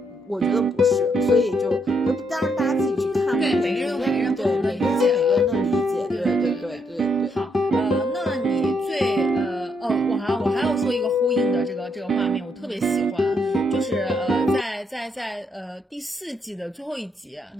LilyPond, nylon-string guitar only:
\new Staff \with { instrumentName = "Nylon-string guitar" } { \time 4/4 \key c \minor \tempo 4 = 164 d''4 r4 \tuplet 3/2 { b'8 g'8 r8 b'8 b'4 } | g'8 g'8 bes'8 c''4 c''4 g'8 | g'8 g'4 f'2 r8 | g'8 g'8 bes'8 b'4 b'8 bes'8 g'8~ |
g'8 f'8 f'8 d'2 r8 | g'8 g'8 bes'8 c''4 c''4 g'8~ | g'8 g'4 f'2 r8 | g'16. bes'32 g'8 bes'8 b'2~ b'8~ |
b'2. r4 | g'8 g'8 bes'8 c''8 c''8 c''8 bes'8 g'8 | }